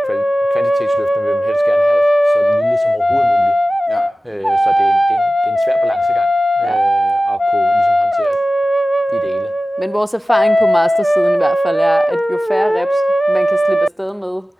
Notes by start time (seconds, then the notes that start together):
0.03 C#5
1.52 D5
2.61 E5
2.99 F5
3.70 G5
3.80 F5
3.88 E5
3.96 F5
4.44 A5
4.49 G5
5.18 F5
5.56 E5
5.93 F5 F#5
6.65 F#5
6.79 G5
7.39 F5
8.13 C#5
10.29 E5 F5
10.96 E5
11.03 D5
11.39 C#5
11.74 D5
12.11 A#4
12.47 A4
12.84 C#5
13.20 D5